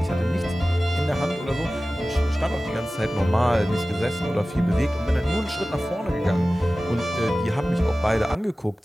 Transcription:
Already playing: A4
0.08 F2 A2 D3 C4 F4 C5
0.16 D3 C4 F4
0.35 D3 C4 F4
0.44 F2 A2 D3 C4 F4 E5
0.60 F2 A2 D3 C4 F4 F5
0.69 D3 C4 F4
0.79 F5
0.88 D3 C4 F4
0.95 A2 D3 C4 F4
1.12 F2 A2 D3 C4 F4 D5
1.22 D3 C4 F4
1.30 F5
1.39 D3 C4 F4
1.47 A1 A2 D3 C4 F4 E5
1.64 D2 A2 E3 D4 F4 D5
1.73 E3 D4 F4
1.82 F5
1.89 E3 D4 F4
1.97 D2 A2 E3 D4 F4 E5
2.13 D2 A2 E3 D4 F4 D5
2.22 E3 D4 F4
2.34 E5
2.39 E3 D4 F4
2.48 A2 E3 D4 F4
2.65 D2 A2 E3 D4 F4 D5
2.74 E3 D4 F4
2.92 E3 D4 F4
2.99 A2 D3 E3 D4 F4
3.18 F2 A2 D3 C4 F4 C5
3.25 D3 C4 F4
3.42 D3 C4 F4
3.50 F2 A2 D3 C4 F4 E5
3.67 F2 A2 D3 C4 F4 F5
3.78 D3 C4 F4
3.91 F4 F5
3.95 D3 C4
4.02 A2 D3 C4 F4
4.20 F2 A2 D3 C4 F4 D5
4.29 D3 C4 F4
4.47 D3 C4 F4
4.55 A2 D3 F3 C4 F4
4.70 D2 A2 F3 D4 E4 D5
4.80 F3 D4 E4
4.98 F3 D4 E4
5.05 D2 A2 F3 D4 E4 E5
5.23 D2 A2 F3 D4 E4 F5
5.32 F3 D4 E4
5.44 F5
5.49 F3 D4 E4
5.57 A2 F3 D4 E4
5.74 D2 A2 F3 D4 E4 D5
5.82 F3 D4 E4
6.00 F3 D4 E4
6.07 A2 D3 F3 D4 E4
6.20 B4
6.24 F2 A2 D3 C4 F4 A4
6.32 D3 C4 F4
6.51 D3 C4 F4
6.59 F2 A2 D3 C4 F4 C5
6.76 F2 A2 D3 C4 F4 D5
6.85 D3 C4 F4
6.96 D5
7.02 D3 C4 F4
7.10 A2 D3 C4 F4
7.26 F2 A2 D3 C4 F4 B4
7.35 D3 C4 F4
7.47 C5
7.54 D3 C4 F4
7.62 A2 D3 F3 C4 F4
7.78 D2 A2 F3 D4 E4 D5
7.86 F3 D4 E4
8.05 F3 D4 E4
8.12 D2 A2 F3 D4 E4
8.29 D2 A2 F3 D4 E4

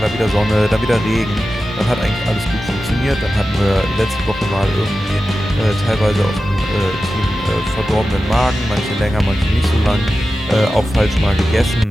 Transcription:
Already playing: F2 C3 F3 A3 C4 F4 A4 F5
0.06 F1, snare, closed hi-hat
0.27 F1 F2 C3 F3 A3 C4 C5, kick, snare, closed hi-hat
0.49 F1, closed hi-hat
0.71 C5, kick, closed hi-hat
0.93 A1, snare, closed hi-hat
1.15 D#5, kick, closed hi-hat
1.27 snare
1.36 A#1 A#2 F3 A#3 B3 D4 D#4 F#4 B4, kick, closed hi-hat
1.40 D5
1.52 D3 A#3 F4 A#4 D5
1.60 A#1 D#5, closed hi-hat
1.80 A#1, snare, closed hi-hat
2.03 A#1 F3 A#3 D4 F5, kick, closed hi-hat
2.07 A#2
2.25 A#1, closed hi-hat
2.46 A#1 G5, kick, closed hi-hat
2.67 A#1 F5, snare, closed hi-hat
2.89 D2 G5, kick, closed hi-hat
3.01 snare
3.11 C2 C3 G3 C4 E4 G4 C5, kick, closed hi-hat
3.33 C2 E5, closed hi-hat
3.54 C2, snare, closed hi-hat
3.76 C2 G3 C4 E4 C5, kick, closed hi-hat
3.80 C3
3.98 C2, closed hi-hat
4.20 C5, kick, closed hi-hat
4.41 A#1, snare, closed hi-hat
4.62 G1 G2 D3 B3 G4 B4 D#5, kick, closed hi-hat
4.66 G3 B3 D4
4.85 G1 D5, closed hi-hat
5.07 G1 D#5, closed hi-hat
5.27 G1 G2 D3 G3 B3 D4, snare, closed hi-hat
5.50 G1, kick, closed hi-hat
5.61 D#5
5.72 G1, closed hi-hat
5.93 G1 D5, kick, closed hi-hat
6.15 G1, snare, closed hi-hat
6.37 G1 C5, kick, closed hi-hat
6.57 F1 F2 C3 F3 C4 F4 A4 C5, kick, closed hi-hat
6.61 A3 C4
6.78 F1, closed hi-hat
7.01 F1, snare, closed hi-hat
7.22 F1 F2 C3 F3 A3 C4, kick, closed hi-hat
7.45 F1, closed hi-hat
7.67 kick, closed hi-hat
7.88 D2, snare, closed hi-hat
8.10 kick, closed hi-hat
8.22 snare
8.32 C2 C3, kick, crash
8.55 open hi-hat
8.76 C3 C4, snare, open hi-hat
8.98 C2 C3, open hi-hat
9.20 C2 C3, kick, open hi-hat
9.42 D#2 D#3, kick, open hi-hat
9.64 snare, open hi-hat
9.86 A#2 A#3, kick, open hi-hat
10.08 C2 C3, kick, open hi-hat
10.29 open hi-hat
10.50 C3 C4, snare, open hi-hat
10.62 snare
10.73 C2 C3, open hi-hat
10.94 C2 C3, kick, open hi-hat
11.17 D#2 D#3, kick, open hi-hat
11.39 snare, open hi-hat
11.60 A#2 A#3, kick, open hi-hat

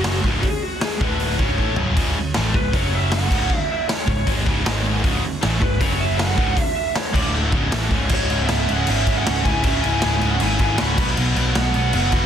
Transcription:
Already playing: F#1 F#2 C#3 F#3 F#4
0.04 snare, open hi-hat
0.24 C#1 C#2 G#2 C#3, kick
0.42 G#4, kick, open hi-hat
0.62 F#4
0.81 G#4, snare, open hi-hat
1.01 D1 D2 A2 D3 B4, kick
1.20 open hi-hat
1.39 C#1 C#2 G#2 C#3 C#5, kick
1.58 A1 A2 E3 A3, kick
1.76 C#1 C#2 G#2 C#3, floor tom
1.96 C#1 C#2 G#2 C#3, kick, open hi-hat, crash
2.17 muted distorted electric guitar stroke, muted picked electric bass stroke
2.34 A1 A2 E3 A3, snare, open hi-hat
2.54 C#1 C#2 G#2 B4, kick
2.73 F#1 F#2 C#3 F#3 C#5, kick, open hi-hat
2.95 E5
3.12 F#5, snare, open hi-hat
3.31 C#1 C#2 G#2 C#3, kick, crash
3.50 kick
3.71 E5
3.89 C#5, snare, open hi-hat
4.08 C#1 C#2 G#2 C#5, kick
4.27 G#1 G#2 D#3 G#3, kick, open hi-hat
4.45 C#1 C#2 G#2 C#3, kick
4.65 G#1 G#2 D#3 G#3, snare, open hi-hat
5.03 C#1 C#2 G#2 C#3, kick, open hi-hat
5.23 muted distorted electric guitar stroke, muted picked electric bass stroke
5.41 A1 A2 E3 A3, snare, open hi-hat
5.62 C#1 C#2 G#2 B4, kick
5.81 F#1 F#2 C#3 F#3 C#5, kick, open hi-hat
6.00 E5
6.18 F#5, snare, open hi-hat
6.37 C#1 C#2 G#2 C#3, kick
6.57 kick, open hi-hat
6.62 E5
6.75 E5
6.95 C#5, snare, open hi-hat
7.13 D1 D2 A2 D3 D5, kick, crash
7.52 C#1 C#2 G#2 C#3, kick
7.72 A1 A2 E3 A3, snare, open hi-hat
7.91 C#1 C#2 G#2 C#3, kick
8.09 C#1 C#2 G#2 C#3, kick, crash
8.14 G#3 C#5
8.30 C#1 C#2 G#2 C#3, crash
8.42 B3 E5
8.48 C#1 C#2 G#2 C#3, snare, crash
8.68 C#1 C#2 G#2 C#3 C#4, crash
8.72 F#5
8.87 G#1 C#2 G#2 C#3 E5, crash
8.91 C#4
9.07 G#1 C#2 G#2 C#3, kick, crash
9.17 C#4 F#5
9.26 C#1 C#2 G#2 C#3, snare, crash
9.44 C#1 C#2 G#2 C#3 E4 G#5, kick, crash
9.63 C#1 C#2 G#2 C#3 C#4 E5, kick, crash
9.81 C#1 C#2 G#2 E4 G#5, crash
9.86 C#3
10.01 C#1 C#2 G#2 C#3 E4 G#5, snare, crash
10.21 C#1 C#2 G#2 C#3, crash
10.31 C#4 F#5
10.40 G#1 C#2 G#2 C#3 E4 G#5, crash
10.59 G#1 C#2 G#2 C#3 E4 G#5, kick, crash
10.78 C#1 C#2 G#2 C#3 F#4 B5, snare, crash
10.98 B1 B2 F#3 B3, kick, crash
11.16 B1 B2 F#3 B3, crash
11.35 B1 B2 F#3 B3, crash
11.55 B1 B2 F#3 B3 F#5, snare, crash
11.74 B1 B2 F#3 B3, crash
11.93 F#1 B2 F#3 B3 F#5, crash
12.12 F#1 B2 F#3 B3 F#4 B5, kick, crash

